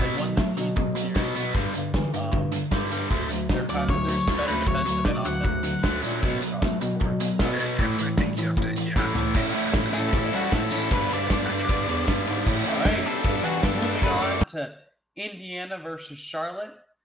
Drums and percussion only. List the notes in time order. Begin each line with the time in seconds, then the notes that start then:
0.18 closed hi-hat
0.37 kick, snare
0.57 closed hi-hat
0.77 kick
0.96 closed hi-hat
1.16 kick, snare
1.36 closed hi-hat
1.55 kick
1.75 closed hi-hat
1.94 kick, snare
2.14 closed hi-hat
2.33 kick
2.52 closed hi-hat
2.72 kick, snare
2.92 closed hi-hat
3.11 kick
3.31 closed hi-hat
3.49 kick, snare
3.69 closed hi-hat
3.89 kick
4.09 closed hi-hat
4.28 kick, snare
4.47 snare, closed hi-hat
4.67 kick
4.86 closed hi-hat
5.05 kick, snare
5.25 closed hi-hat
5.45 kick
5.64 closed hi-hat
5.84 kick, snare
6.03 snare, closed hi-hat
6.23 kick
6.42 closed hi-hat
6.62 kick, snare
6.81 closed hi-hat
7.01 kick
7.20 closed hi-hat
7.39 kick, snare
7.59 closed hi-hat
7.79 kick
7.98 closed hi-hat
8.18 kick, snare
8.37 closed hi-hat
8.57 kick
8.76 closed hi-hat
8.96 kick, snare
9.15 floor tom
9.35 kick, crash
9.54 ride
9.73 kick, snare, ride
9.93 ride
10.13 kick, ride
10.33 ride
10.52 kick, snare, ride
10.72 snare, ride
10.91 kick, ride
11.11 ride
11.30 kick, snare, ride
11.50 ride
11.69 kick, ride
11.89 ride
12.08 kick, snare, ride
12.27 ride
12.46 kick, crash
12.66 ride
12.85 kick, snare, ride
13.05 ride
13.25 kick, ride
13.44 ride
13.63 kick, snare, ride
13.82 snare, ride
14.02 kick, ride
14.22 ride